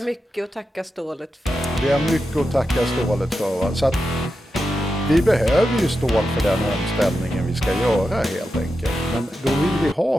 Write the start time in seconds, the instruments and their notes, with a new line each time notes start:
1.46 picked electric bass E1, overdriven electric guitar E2 B2 E3, kick, open hi-hat
1.77 picked electric bass A1, overdriven electric guitar A2 E3 A3, kick
2.08 picked electric bass E1, overdriven electric guitar E2 B2, snare, open hi-hat
2.39 picked electric bass E1, overdriven electric guitar E2 B2
2.70 picked electric bass B1, overdriven electric guitar B2 F#3 B3, kick, open hi-hat
3.01 picked electric bass E1, overdriven electric guitar E2 B2
3.32 snare, open hi-hat
3.62 picked electric bass E1, overdriven electric guitar E2 B2
3.94 picked electric bass E1, overdriven electric guitar E2 B2 E3, kick, open hi-hat
4.25 muted overdriven electric guitar stroke
4.55 picked electric bass G1, overdriven electric guitar G2 D3 G3, snare, open hi-hat
5.16 picked electric bass E1, overdriven electric guitar E2 B2, kick, open hi-hat
5.47 picked electric bass B1, overdriven electric guitar B2 F#3 B3, kick
5.78 picked electric bass E1, overdriven electric guitar E2 B2, snare, open hi-hat
6.09 picked electric bass E1, overdriven electric guitar E2 B2 E3, kick
6.40 picked electric bass E1, overdriven electric guitar E2 B2 E3, kick, open hi-hat
6.70 picked electric bass A1, overdriven electric guitar A2 E3 A3
7.01 picked electric bass E1, overdriven electric guitar E2 B2, snare, open hi-hat
7.31 picked electric bass E1, overdriven electric guitar E2 B2
7.62 picked electric bass B1, overdriven electric guitar B2 F#3 B3, kick, open hi-hat
7.92 picked electric bass E1, overdriven electric guitar E2 B2
8.24 snare, open hi-hat
8.54 picked electric bass E1, overdriven electric guitar E2 B2
8.85 picked electric bass E1, overdriven electric guitar E2 B2 E3, kick, open hi-hat
9.16 muted overdriven electric guitar stroke
9.32 snare
9.47 picked electric bass G1, overdriven electric guitar G2 D3 G3, snare, open hi-hat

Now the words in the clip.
mycket att tacka stålet för. Vi har mycket att tacka stålet för. Va? Så att vi behöver ju stål för den omställningen vi ska göra helt enkelt. Men då vill vi ha